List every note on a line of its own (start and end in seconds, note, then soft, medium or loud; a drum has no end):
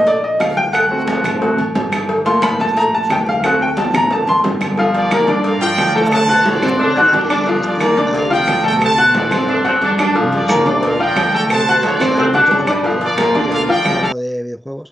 0.00 0.36 A#1 medium
0.07 0.23 D5 medium
0.07 cowbell loud
0.07 high conga soft
0.07 low agogo medium
0.23 0.40 D#5 medium
0.23 high conga soft
0.40 1.19 D2 loud
0.40 0.57 F5 medium
0.40 cowbell medium
0.40 high conga medium
0.40 low timbale medium
0.40 low agogo loud
0.40 claves medium
0.57 0.73 G5 loud
0.57 high conga medium
0.73 1.21 F#5 loud
0.73 cowbell loud
0.73 high conga soft
0.73 low agogo loud
0.73 claves medium
0.90 1.39 A3 medium
0.90 1.39 C4 medium
0.90 1.39 F#4 medium
0.90 high conga soft
1.07 cowbell medium
1.07 high conga loud
1.07 low timbale medium
1.07 low agogo medium
1.24 1.56 A1 loud
1.24 high conga soft
1.24 low conga medium
1.24 low agogo loud
1.24 claves medium
1.41 1.57 A3 medium
1.41 1.56 C4 soft
1.41 1.57 F#4 medium
1.41 cowbell loud
1.41 high conga soft
1.58 1.74 A1 medium
1.58 high conga soft
1.58 low agogo medium
1.75 2.54 G1 loud
1.75 cowbell medium
1.75 high conga medium
1.75 low timbale medium
1.75 low agogo medium
1.92 cowbell medium
1.92 high conga medium
1.92 low agogo loud
1.92 claves medium
2.09 cowbell loud
2.09 high conga soft
2.25 3.39 A3 medium
2.25 3.39 A#3 medium
2.25 3.40 F4 medium
2.25 2.42 C6 medium
2.25 cowbell medium
2.25 high conga soft
2.25 low agogo medium
2.42 2.59 B5 medium
2.42 cowbell medium
2.42 high conga loud
2.42 low timbale medium
2.42 low agogo loud
2.42 claves medium
2.60 3.06 A#1 medium
2.60 2.76 A5 loud
2.60 cowbell medium
2.60 high conga soft
2.76 2.93 A#5 loud
2.76 cowbell loud
2.76 high conga soft
2.76 low agogo medium
2.93 3.10 A5 loud
2.93 high conga soft
3.10 3.88 D2 loud
3.10 3.27 G5 medium
3.10 cowbell medium
3.10 high conga medium
3.10 low timbale medium
3.10 low agogo loud
3.10 claves medium
3.26 3.39 F5 loud
3.26 high conga medium
3.41 3.66 A3 medium
3.41 3.43 F5 medium
3.41 cowbell loud
3.41 high conga soft
3.41 low agogo loud
3.41 claves medium
3.46 3.67 C4 medium
3.46 3.67 F#4 medium
3.46 3.61 F#5 medium
3.60 3.77 G5 medium
3.60 high conga soft
3.77 3.94 A5 medium
3.77 cowbell medium
3.77 high bongo medium
3.77 high conga loud
3.77 low timbale medium
3.77 low agogo medium
3.94 4.25 A1 loud
3.94 4.11 A#5 loud
3.94 high bongo medium
3.94 high conga soft
3.94 low conga medium
3.94 low agogo loud
3.94 claves medium
4.11 4.28 A5 medium
4.11 cowbell loud
4.11 low bongo medium
4.11 high conga soft
4.11 low conga medium
4.27 4.43 A1 medium
4.27 4.38 C6 loud
4.27 low bongo medium
4.27 high conga soft
4.27 low agogo medium
4.44 5.22 G1 loud
4.44 cowbell medium
4.44 low bongo medium
4.44 high conga medium
4.44 low timbale medium
4.44 low agogo medium
4.61 cowbell medium
4.61 low bongo medium
4.61 high conga medium
4.61 low agogo loud
4.61 claves medium
4.77 5.06 F3 medium
4.77 5.06 F4 medium
4.77 5.06 F5 medium
4.77 cowbell loud
4.77 high conga soft
4.94 5.58 F4 medium
4.94 5.45 A#4 medium
4.94 5.41 D5 medium
4.94 cowbell medium
4.94 high conga soft
4.94 low agogo medium
5.11 5.25 A#3 medium
5.11 5.26 A#4 medium
5.11 5.26 A#5 medium
5.11 cowbell medium
5.11 high conga loud
5.11 low timbale medium
5.11 low agogo loud
5.11 claves medium
5.27 5.75 G2 medium
5.27 5.56 D4 medium
5.27 5.56 D5 medium
5.27 5.56 D6 medium
5.27 cowbell medium
5.27 high conga soft
5.44 5.60 A#4 medium
5.44 5.61 D5 medium
5.44 5.60 F5 medium
5.44 cowbell loud
5.44 high conga soft
5.44 low agogo medium
5.61 5.89 F3 medium
5.61 5.89 F4 medium
5.61 6.09 A#4 medium
5.61 6.09 D5 medium
5.61 5.89 F5 medium
5.61 5.92 G5 loud
5.61 high conga soft
5.78 6.57 D2 loud
5.78 cowbell medium
5.78 high conga medium
5.78 low timbale medium
5.78 low agogo loud
5.78 claves medium
5.94 6.23 A3 medium
5.94 6.23 A4 medium
5.94 6.02 G5 loud
5.94 6.23 A5 medium
5.94 high conga medium
6.11 6.77 C5 medium
6.11 6.76 F#5 medium
6.11 6.43 A5 loud
6.11 cowbell loud
6.11 high conga soft
6.11 low agogo loud
6.11 claves medium
6.29 6.56 F#4 medium
6.29 6.57 F#5 medium
6.29 6.57 F#6 medium
6.46 7.10 F#4 medium
6.46 7.10 A4 medium
6.46 6.93 D5 medium
6.46 cowbell medium
6.46 high conga loud
6.46 low timbale medium
6.46 low agogo medium
6.62 6.94 A1 medium
6.62 6.90 C4 medium
6.62 6.91 C5 medium
6.62 6.91 C6 medium
6.62 high conga soft
6.62 low conga medium
6.62 low agogo loud
6.62 claves medium
6.79 6.95 D4 loud
6.79 cowbell loud
6.79 high conga soft
6.96 7.12 A1 medium
6.96 7.14 C4 loud
6.96 7.24 F#4 medium
6.96 7.25 F#5 medium
6.96 7.25 F#6 medium
6.96 high conga soft
6.96 low agogo medium
7.12 7.92 G1 loud
7.12 7.21 D4 loud
7.12 cowbell medium
7.12 high conga medium
7.12 low timbale medium
7.12 low agogo medium
7.30 7.44 D4 medium
7.30 7.54 D4 loud
7.30 7.44 D5 medium
7.30 7.44 D6 medium
7.30 cowbell medium
7.30 high conga medium
7.30 low agogo loud
7.30 claves medium
7.47 7.75 F3 medium
7.47 7.75 F4 medium
7.47 7.75 F5 medium
7.47 cowbell loud
7.47 high conga soft
7.64 8.28 F4 medium
7.64 8.15 A#4 medium
7.64 8.12 D5 medium
7.64 cowbell medium
7.64 high conga soft
7.64 low agogo medium
7.80 7.95 A#3 medium
7.80 7.95 A#4 medium
7.80 7.95 A#5 medium
7.80 cowbell medium
7.80 high conga loud
7.80 low timbale medium
7.80 low agogo loud
7.80 claves medium
7.97 8.44 D2 medium
7.97 8.25 D4 medium
7.97 8.25 D5 medium
7.97 8.25 D6 medium
7.97 cowbell medium
7.97 high conga soft
8.13 8.31 A#4 medium
8.13 8.31 D5 medium
8.13 8.30 F5 loud
8.13 cowbell loud
8.13 high conga soft
8.13 low agogo medium
8.30 8.58 F3 medium
8.30 8.58 F4 loud
8.30 8.79 A#4 medium
8.30 8.78 D5 medium
8.30 8.58 F5 medium
8.30 8.63 G5 loud
8.30 high conga soft
8.47 9.26 D2 loud
8.47 cowbell medium
8.47 high conga medium
8.47 low timbale medium
8.47 low agogo loud
8.47 claves medium
8.64 8.92 A3 medium
8.64 8.92 A4 medium
8.64 8.72 G5 loud
8.64 8.92 A5 medium
8.64 high conga medium
8.81 9.46 C5 medium
8.81 9.46 F#5 medium
8.81 9.14 A5 loud
8.81 cowbell loud
8.81 high conga soft
8.81 low agogo loud
8.81 claves medium
8.98 9.25 F#4 medium
8.98 9.26 F#5 medium
8.98 9.26 F#6 medium
8.98 high conga soft
9.14 9.78 F#4 medium
9.14 9.78 A4 medium
9.14 9.62 D5 medium
9.14 cowbell medium
9.14 high conga loud
9.14 high timbale medium
9.14 low agogo medium
9.31 9.62 F#2 medium
9.31 9.59 C4 medium
9.31 9.59 C5 medium
9.31 9.60 C6 medium
9.31 high conga soft
9.31 low conga medium
9.31 low agogo loud
9.31 claves medium
9.48 9.64 D4 loud
9.48 cowbell loud
9.48 high conga soft
9.48 high timbale medium
9.65 9.81 F#2 medium
9.65 9.74 C4 medium
9.65 9.92 F#4 medium
9.65 9.92 F#5 medium
9.65 9.93 F#6 medium
9.65 high conga soft
9.65 low timbale loud
9.65 low agogo medium
9.81 10.60 G2 loud
9.81 9.91 D4 medium
9.81 cowbell medium
9.81 high conga medium
9.81 low agogo medium
9.98 10.12 D4 medium
9.98 10.23 D4 medium
9.98 10.12 D5 medium
9.98 10.13 D6 medium
9.98 cowbell medium
9.98 high conga medium
9.98 low timbale loud
9.98 low agogo loud
9.98 claves medium
10.15 10.43 F3 medium
10.15 10.43 F4 medium
10.15 10.43 F5 medium
10.15 cowbell loud
10.15 high conga soft
10.32 10.97 F4 medium
10.32 10.83 A#4 medium
10.32 10.81 D5 medium
10.32 cowbell medium
10.32 low agogo medium
10.49 10.63 A#3 medium
10.49 10.63 A#4 medium
10.49 10.63 A#5 medium
10.49 cowbell medium
10.49 high conga loud
10.49 low timbale medium
10.49 low agogo loud
10.49 claves medium
10.66 11.13 D2 medium
10.66 10.94 D4 medium
10.66 10.94 D5 medium
10.66 10.94 D6 medium
10.66 cowbell medium
10.66 high conga soft
10.83 10.99 A#4 medium
10.83 10.98 D5 medium
10.83 11.00 F5 medium
10.83 cowbell loud
10.83 high conga soft
10.83 low agogo medium
10.99 11.27 F3 medium
10.99 11.27 F4 medium
10.99 11.47 A#4 medium
10.99 11.46 D5 medium
10.99 11.28 F5 medium
10.99 11.33 G5 loud
10.99 high conga soft
11.16 11.95 D2 medium
11.16 cowbell medium
11.16 high conga medium
11.16 low timbale medium
11.16 low agogo loud
11.16 claves medium
11.32 11.61 A3 medium
11.32 11.62 A4 medium
11.32 11.41 G5 loud
11.32 11.61 A5 medium
11.32 high conga medium
11.49 12.14 C5 medium
11.49 12.14 F#5 medium
11.49 11.82 A5 loud
11.49 cowbell loud
11.49 high conga soft
11.49 low agogo loud
11.49 claves medium
11.66 11.96 F#4 medium
11.66 11.96 F#5 medium
11.66 11.96 F#6 medium
11.66 high conga soft
11.83 12.47 F#4 medium
11.83 12.47 A4 medium
11.83 12.31 D5 medium
11.83 cowbell medium
11.83 high conga loud
11.83 low timbale medium
11.83 low agogo medium
12.00 12.31 A1 medium
12.00 12.28 C4 medium
12.00 12.29 C5 medium
12.00 12.29 C6 medium
12.00 high conga soft
12.00 low conga medium
12.00 low agogo loud
12.00 claves medium
12.17 12.26 C4 loud
12.17 cowbell loud
12.17 high conga soft
12.17 low conga medium
12.33 12.49 A1 medium
12.33 12.65 D4 loud
12.33 12.62 F#4 medium
12.33 12.62 F#5 medium
12.33 12.62 F#6 medium
12.33 high conga soft
12.33 low agogo medium
12.51 13.29 G1 loud
12.51 cowbell medium
12.51 high conga medium
12.51 low timbale medium
12.51 low agogo medium
12.67 12.93 G3 medium
12.67 12.81 D4 medium
12.67 12.82 D5 medium
12.67 12.82 D6 medium
12.67 cowbell medium
12.67 high conga medium
12.67 low agogo loud
12.67 claves medium
12.84 13.13 F3 medium
12.84 13.13 F4 medium
12.84 13.13 F5 medium
12.84 cowbell loud
12.84 high conga soft
13.01 13.65 F4 medium
13.01 13.52 A#4 medium
13.01 13.50 D5 medium
13.01 cowbell medium
13.01 high conga soft
13.01 low agogo medium
13.18 13.32 A#3 medium
13.18 13.32 A#4 medium
13.18 13.32 A#5 medium
13.18 cowbell medium
13.18 high conga loud
13.18 low timbale medium
13.18 low agogo loud
13.18 claves medium
13.35 13.82 D2 medium
13.35 13.63 D4 medium
13.35 13.63 D5 medium
13.35 13.63 D6 medium
13.35 cowbell medium
13.35 high conga soft
13.51 13.69 A#4 medium
13.51 13.69 D5 medium
13.51 13.60 F5 loud
13.51 cowbell loud
13.51 high conga soft
13.51 low agogo medium
13.69 13.96 F3 medium
13.69 13.97 F4 medium
13.69 14.12 A#4 medium
13.69 14.12 D5 medium
13.69 13.97 F5 loud
13.69 14.01 G5 loud
13.69 high conga soft
13.85 14.12 D2 loud
13.85 cowbell medium
13.85 high conga medium
13.85 low timbale medium
13.85 low agogo loud
13.85 claves medium
14.03 14.12 A3 medium
14.03 14.12 A4 medium
14.03 14.12 F5 medium
14.03 14.12 A5 medium
14.03 high conga medium